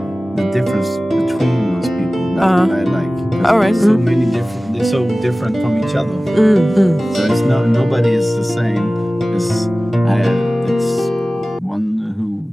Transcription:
0.00 1.36 G2 medium
0.00 0.36 G3 soft
0.00 0.65 C4 medium
0.00 1.09 E4 medium
0.00 1.36 A4 medium
0.38 1.36 G3 medium
0.66 1.36 C4 medium
1.10 1.36 E4 medium
1.39 4.33 F2 medium
1.39 3.31 F3 medium
1.39 1.82 C4 medium
1.39 2.56 E4 medium
1.39 2.13 A4 medium
1.83 3.60 C4 medium
2.13 4.31 A4 medium
2.57 4.05 E4 medium
2.86 3.31 C3 medium
3.32 4.35 F3 medium
3.62 4.31 C4 medium
4.07 4.32 E4 medium
4.34 7.25 G2 medium
4.80 6.55 B3 medium
5.09 7.26 A4 medium
5.54 6.99 D4 soft
5.82 7.26 D3 medium
6.27 7.26 G3 medium
6.56 7.26 B3 medium
6.99 7.15 C4 medium
7.15 7.28 D4 soft
7.29 9.49 A#2 medium
7.29 8.75 F3 medium
7.29 7.73 D4 medium
7.29 8.48 F4 medium
7.29 8.03 A#4 medium
7.74 10.21 D4 medium
8.04 10.21 A#4 medium
8.49 10.22 F4 medium
8.76 9.20 F3 medium
9.21 10.23 F3 medium
9.50 9.92 A2 medium
9.93 10.23 A#2 medium
10.23 11.59 C3 medium
10.23 11.59 F3 medium
10.23 10.67 A#3 soft
10.23 11.42 F4 medium
10.23 10.97 G4 medium
10.68 11.59 A#3 medium
10.98 11.59 G4 medium
11.43 11.59 F4 medium

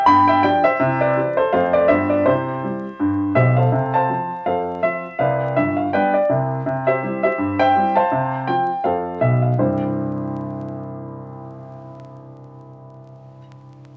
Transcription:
0.06 0.38 G2 medium
0.06 0.28 B3 soft
0.06 0.26 G5 medium
0.06 0.28 B5 loud
0.28 0.43 E5 medium
0.28 0.42 G5 medium
0.43 0.64 F3 soft
0.43 0.64 D4 medium
0.43 0.64 G4 medium
0.43 0.64 D5 medium
0.43 0.64 G5 loud
0.64 0.99 C5 medium
0.64 1.01 E5 loud
0.80 1.11 C3 medium
0.80 1.01 E4 medium
1.01 1.35 B4 medium
1.01 1.37 D5 medium
1.17 1.37 E3 soft
1.17 1.37 C4 soft
1.17 1.37 G4 soft
1.37 1.52 A4 medium
1.37 1.52 C5 medium
1.53 1.84 F2 medium
1.53 1.74 A3 medium
1.53 1.73 C4 soft
1.53 1.74 F4 soft
1.53 1.73 C5 medium
1.53 1.74 F5 medium
1.73 1.89 B4 medium
1.73 1.89 D5 medium
1.88 2.20 G2 medium
1.88 2.09 G3 soft
1.88 2.10 B3 soft
1.88 2.10 F4 soft
1.88 2.09 C5 medium
1.88 2.10 E5 medium
2.10 2.25 B4 medium
2.10 2.25 D5 medium
2.26 2.57 C3 medium
2.26 2.47 E4 medium
2.26 3.34 G4 medium
2.26 3.35 C5 medium
2.63 2.83 G3 soft
2.63 2.83 C4 soft
2.63 2.83 E4 soft
3.00 3.31 G2 medium
3.35 3.65 B1 medium
3.35 3.65 B2 medium
3.35 3.56 G4 medium
3.35 3.56 C5 medium
3.35 3.57 E5 medium
3.57 3.92 A4 medium
3.57 3.92 C5 medium
3.57 3.94 F5 medium
3.72 4.03 C3 medium
3.94 4.43 C5 medium
3.94 4.43 F5 medium
3.94 4.46 A5 medium
4.10 4.30 F3 soft
4.10 4.30 C4 soft
4.10 4.30 F4 soft
4.46 4.77 F2 soft
4.46 4.80 A4 medium
4.46 4.81 C5 soft
4.46 4.83 F5 medium
4.83 5.03 F3 soft
4.83 5.03 C4 soft
4.83 5.04 F4 soft
4.83 5.19 E5 medium
5.19 5.49 C2 medium
5.19 5.49 C3 medium
5.19 5.54 B4 medium
5.19 5.54 D5 medium
5.19 5.56 F5 medium
5.56 5.85 G1 medium
5.56 5.85 G2 medium
5.56 5.77 E5 medium
5.77 5.92 F5 medium
5.93 6.13 G3 soft
5.93 6.13 B3 soft
5.93 6.13 D4 soft
5.93 6.13 B4 medium
5.93 6.12 D5 medium
5.93 6.14 G5 medium
6.14 6.29 D5 medium
6.29 6.59 C2 medium
6.29 6.58 C3 medium
6.66 6.97 C3 medium
6.87 7.21 G4 medium
6.87 7.22 C5 medium
6.87 7.22 E5 medium
7.03 7.23 G3 soft
7.03 7.23 C4 soft
7.03 7.23 E4 soft
7.23 7.58 G4 medium
7.23 7.58 C5 medium
7.23 7.59 E5 medium
7.38 7.69 G2 medium
7.59 7.94 C5 medium
7.59 7.94 E5 medium
7.59 7.96 G5 loud
7.75 7.96 G3 soft
7.75 7.96 C4 medium
7.75 7.96 E4 medium
7.95 8.45 C5 medium
7.95 8.45 F5 medium
7.95 8.48 A5 medium
8.12 8.43 C3 medium
8.47 8.68 F3 soft
8.47 8.69 C4 soft
8.47 8.69 F4 soft
8.47 8.85 G5 medium
8.84 9.16 F2 medium
8.84 9.19 A4 medium
8.84 9.19 C5 medium
8.84 9.21 F5 medium
9.21 9.51 B1 medium
9.21 9.51 B2 medium
9.21 9.43 E5 medium
9.42 9.58 F5 medium
9.58 13.38 C2 medium
9.58 13.37 G2 medium
9.58 13.38 E3 medium
9.58 13.38 G3 soft
9.58 13.39 C4 medium
9.58 13.39 E4 medium
9.58 13.39 C5 medium

